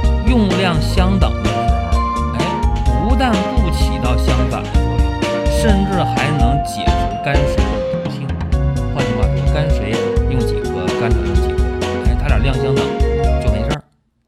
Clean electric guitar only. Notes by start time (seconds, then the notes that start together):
0.51 G4 A#4 D#5
1.45 F4 A#4 D5
2.39 F4 A#4 D5
3.34 G#4 C5 D#5
4.28 G#4 C5 D#5
5.22 F4 A#4 D5
6.16 F4 A#4 D5
6.87 F4 A4 C5
7.34 F4 A4 C5
7.57 D#4 F#4 C5
8.99 C#4 F#4 B4
9.93 C#4 F#4 B4
10.88 D#4 F#4 B4
11.82 D#4 F#4 B4
12.77 C#4 F4 A#4
13.71 C#4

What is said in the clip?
用量相等的时候，哎，不但不起到相反的作用，甚至还能解除甘水的毒性。换句话说，甘水用几颗，甘草用几颗，哎，它俩量相等就没事儿。